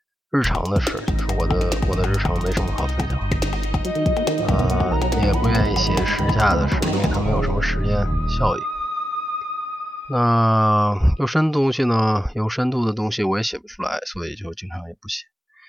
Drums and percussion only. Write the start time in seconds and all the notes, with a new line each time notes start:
0.44 closed hi-hat
0.55 closed hi-hat, percussion blips
0.65 closed hi-hat
0.76 kick, closed hi-hat
0.87 snare, closed hi-hat
0.97 closed hi-hat
1.08 kick, closed hi-hat, percussion blips
1.19 closed hi-hat
1.29 closed hi-hat, percussion blips
1.40 closed hi-hat
1.51 kick, percussion blips
1.61 snare, closed hi-hat
1.72 snare, closed hi-hat
1.82 kick, closed hi-hat, percussion blips
1.93 closed hi-hat
2.04 closed hi-hat, percussion blips
2.14 closed hi-hat
2.25 kick, closed hi-hat, percussion blips
2.36 closed hi-hat
2.41 closed hi-hat
2.46 closed hi-hat
2.52 closed hi-hat
2.57 kick, snare, closed hi-hat, percussion blips
2.68 closed hi-hat
2.78 closed hi-hat, percussion blips
2.89 closed hi-hat
2.99 kick, closed hi-hat, percussion blips
3.10 closed hi-hat
3.31 kick, snare, closed hi-hat, percussion blips
3.42 snare, closed hi-hat
3.53 closed hi-hat, percussion blips
3.63 closed hi-hat
3.74 kick, closed hi-hat, percussion blips
3.85 closed hi-hat
3.95 closed hi-hat
4.06 kick, closed hi-hat
4.17 closed hi-hat, percussion blips
4.27 snare, closed hi-hat, percussion blips
4.38 closed hi-hat
4.48 kick, closed hi-hat, percussion blips
4.54 kick
4.59 kick, closed hi-hat
4.64 kick
4.70 closed hi-hat
4.80 kick, percussion blips
5.02 snare, closed hi-hat, percussion blips
5.12 snare, closed hi-hat
5.23 kick, closed hi-hat, percussion blips
5.34 closed hi-hat
5.44 closed hi-hat
5.55 closed hi-hat, percussion blips
5.60 kick
5.65 closed hi-hat
5.76 closed hi-hat, percussion blips
5.87 closed hi-hat
5.97 kick, snare, closed hi-hat, percussion blips
6.08 closed hi-hat
6.19 closed hi-hat
6.29 kick, closed hi-hat, percussion blips
6.40 closed hi-hat
6.51 closed hi-hat
6.72 kick, closed hi-hat
6.82 snare, closed hi-hat
6.93 closed hi-hat
7.04 kick, closed hi-hat, percussion blips
7.14 closed hi-hat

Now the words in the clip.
日常的事，就是我的我的日常没什么好分享，呃，也不愿意写时下的事，因为它没有什么时间效应。那有深度东西呢？有深度的东西我也写不出来，所以就经常也不写，